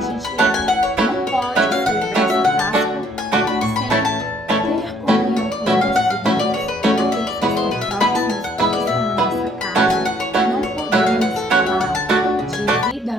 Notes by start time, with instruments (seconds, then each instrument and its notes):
0.10 steel-string acoustic guitar E2
0.24 mandolin B5
0.38 steel-string acoustic guitar E3 A3 C#4 F#4, mandolin A3 E4 C#5 F#5 A5, five-string banjo A3 C#4 E4
0.54 mandolin G#5
0.68 steel-string acoustic guitar E3, mandolin F#5
0.83 mandolin C#5
0.97 steel-string acoustic guitar E3 A3 C#4 F#4, mandolin A3 E4 C#5 F#5, five-string banjo A3 C#4 E4
1.12 steel-string acoustic guitar C#4 F#4
1.27 steel-string acoustic guitar E2, mandolin C#5
1.42 mandolin D5
1.55 steel-string acoustic guitar E3 A3 C#4 F#4, mandolin A3 E4 C#5 E5 F#5, five-string banjo A3 C#4 E4
1.71 steel-string acoustic guitar C#4 F#4, mandolin F5
1.86 steel-string acoustic guitar E3, mandolin F#5
2.01 mandolin A4
2.14 steel-string acoustic guitar E3 A3 C#4 F#4, mandolin A3 E4 C#5 F#5, five-string banjo A3 C#4 E4
2.29 steel-string acoustic guitar C#4 F#4, mandolin E5
2.44 steel-string acoustic guitar D3, mandolin F#5
2.59 mandolin A5
2.73 steel-string acoustic guitar D3 A3 D4 F#4, mandolin A3 F#4 D5 A5, five-string banjo A3 D4 F#4
3.03 steel-string acoustic guitar A2
3.18 mandolin G#5
3.32 steel-string acoustic guitar D3 A3 D4 F#4, mandolin A3 F#4 D5 A5, five-string banjo A3 D4 F#4
3.47 steel-string acoustic guitar D4 F#4, mandolin B5
3.61 steel-string acoustic guitar A2, mandolin C#6
3.76 mandolin B5
3.90 steel-string acoustic guitar E3 A3 C#4 E4, mandolin A3 E4 C#5 A5, five-string banjo A3 C#4 E4
4.05 mandolin A5
4.20 steel-string acoustic guitar E2
4.48 steel-string acoustic guitar E3 A3 C#4 E4, mandolin A3 E4 C#5 A5, five-string banjo A3 C#4 E4
4.63 steel-string acoustic guitar C#4 E4
4.78 steel-string acoustic guitar A2
5.07 steel-string acoustic guitar E3 A3 C#4 F#4, five-string banjo A3 C#4 E4
5.22 steel-string acoustic guitar C#4 F#4
5.36 steel-string acoustic guitar E2, mandolin C#5
5.52 mandolin D5
5.66 steel-string acoustic guitar E3 A3 C#4 F#4, five-string banjo A3 C#4 E4, mandolin E5
5.81 steel-string acoustic guitar C#4 F#4, mandolin F5
5.96 steel-string acoustic guitar A2, mandolin F#5
6.10 mandolin F5
6.24 steel-string acoustic guitar E3 A3 C#4 F#4, five-string banjo A3 C#4 E4, mandolin E5
6.39 steel-string acoustic guitar C#4 F#4, mandolin D5
6.54 steel-string acoustic guitar E2, mandolin C#5
6.68 mandolin B4
6.83 steel-string acoustic guitar E3 A3 C#4 F#4, five-string banjo A3 C#4 E4, mandolin C#5
6.98 steel-string acoustic guitar C#4 F#4, mandolin D5
7.12 steel-string acoustic guitar E2, mandolin E5
7.27 mandolin D5
7.42 steel-string acoustic guitar E3 G#3 B3 E4, five-string banjo B3 E4, mandolin C#5
7.57 mandolin C5
7.71 steel-string acoustic guitar B2, mandolin B4
7.81 mandolin E5
7.91 mandolin G#5
8.00 steel-string acoustic guitar E3 G#3 B3 E4, five-string banjo B3 E4, mandolin B5
8.14 steel-string acoustic guitar B3 E4, mandolin A5
8.29 steel-string acoustic guitar E2, mandolin G#5
8.44 mandolin F#5
8.58 steel-string acoustic guitar E3 G#3 B3 E4, five-string banjo B3 E4, mandolin E5
8.73 mandolin D5
8.87 steel-string acoustic guitar B2, mandolin E5
9.17 steel-string acoustic guitar E3 G#3 B3 E4, five-string banjo B3 E4
9.32 steel-string acoustic guitar B3 E4
9.47 steel-string acoustic guitar E2
9.61 mandolin B5
9.75 steel-string acoustic guitar E3 A3 C#4 F#4, mandolin A3 E4 C#5 F#5 A5, five-string banjo A3 C#4 E4
9.90 mandolin G#5
10.05 steel-string acoustic guitar E3, mandolin F#5
10.20 mandolin C#5
10.33 steel-string acoustic guitar E3 A3 C#4 F#4, mandolin A3 E4 C#5 F#5, five-string banjo A3 C#4 E4
10.63 steel-string acoustic guitar E2, mandolin C#5
10.78 mandolin D5
10.92 steel-string acoustic guitar E3 A3 C#4 F#4, mandolin A3 E4 C#5 E5 F#5, five-string banjo A3 C#4 E4
11.06 mandolin F5
11.21 steel-string acoustic guitar E3, mandolin F#5
11.36 mandolin A4
11.50 steel-string acoustic guitar E3 A3 C#4 F#4, mandolin A3 E4 C#5 F#5, five-string banjo A3 C#4 E4
11.65 steel-string acoustic guitar C#4 F#4, mandolin E5
11.80 steel-string acoustic guitar D3, mandolin F#5
11.95 mandolin A5
12.09 steel-string acoustic guitar D3 A3 D4 F#4, mandolin A3 F#4 D5 A5, five-string banjo A3 D4 F#4
12.24 steel-string acoustic guitar D4 F#4
12.39 steel-string acoustic guitar C#3
12.53 mandolin G#5
12.67 steel-string acoustic guitar B2, mandolin A3 F#4 D5 A5, five-string banjo A3 D4 F#4
12.83 mandolin B5